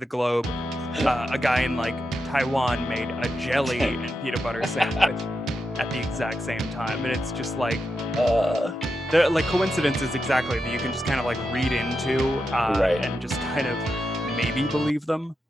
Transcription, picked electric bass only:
0.44 0.94 E2 medium
1.00 1.50 E2 medium
1.56 2.06 E2 medium
2.12 2.62 E2 medium
2.68 3.18 E2 medium
3.24 3.74 E2 medium
3.80 4.05 E2 medium
4.36 4.61 A#1 medium
4.62 5.38 A1 medium
5.47 5.98 A1 medium
6.03 6.54 A1 medium
6.59 7.10 A1 medium
7.15 7.66 A1 medium
7.71 8.21 A1 medium
8.27 8.52 A1 medium
8.83 9.33 F#1 medium
9.39 9.89 E1 medium
9.95 10.45 E1 medium
10.51 11.01 E1 medium
11.08 11.58 E1 medium
11.63 12.13 E1 medium
12.19 12.69 C#2 medium
12.75 13.25 B1 medium
13.31 13.56 E2 medium
13.59 14.34 A1 medium
14.43 14.90 A1 medium

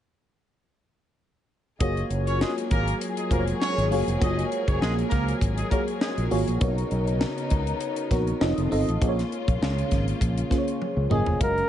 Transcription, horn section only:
1.80 2.04 D#4 medium
1.80 2.04 D#5 loud
2.27 2.38 C#4 medium
2.27 2.38 C#5 loud
2.41 2.54 G#3 medium
2.41 2.54 G#4 medium
2.71 2.95 A#3 medium
2.71 2.95 A#4 loud
3.17 3.28 G#3 medium
3.17 3.28 G#4 medium
3.32 3.44 A#3 medium
3.32 3.45 A#4 medium
3.61 3.85 C#4 loud
3.61 3.85 C#5 loud
4.21 4.45 D#4 medium
4.21 4.45 D#5 medium
4.67 4.78 C#4 medium
4.67 4.78 C#5 medium
4.81 4.94 G#3 medium
4.81 4.94 G#4 loud
5.09 5.34 A#3 medium
5.09 5.34 A#4 loud
5.56 5.68 G#3 medium
5.56 5.68 G#4 medium
5.70 5.84 A#3 medium
5.70 5.84 A#4 medium
6.01 6.25 G#3 medium
6.01 6.25 G#4 medium

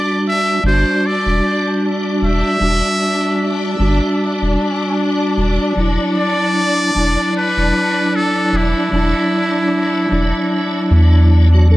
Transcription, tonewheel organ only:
0.00 0.60 G3 medium
0.00 0.61 D4 medium
0.00 0.62 F#4 medium
0.63 2.57 G3 medium
0.63 2.58 D4 medium
0.67 2.59 F#4 medium
2.59 3.75 G3 medium
2.59 3.76 D4 medium
2.63 3.77 F#4 medium
3.78 5.73 G3 medium
3.78 5.74 D4 medium
3.78 5.75 F#4 medium
5.75 6.91 F#3 medium
5.75 6.92 D4 medium
5.80 6.93 E4 medium
6.94 8.89 F#3 medium
6.94 8.90 D4 medium
6.99 8.91 E4 medium
8.91 10.07 F#3 medium
8.91 10.08 D4 medium
8.96 10.09 E4 medium
10.09 11.47 F#3 medium
10.09 11.48 D4 medium
10.13 11.50 E4 medium
11.53 11.67 F#3 medium
11.53 11.67 D4 medium
11.53 11.68 F#4 medium
11.69 11.76 F#3 medium
11.69 11.76 D4 medium
11.69 11.76 A4 medium

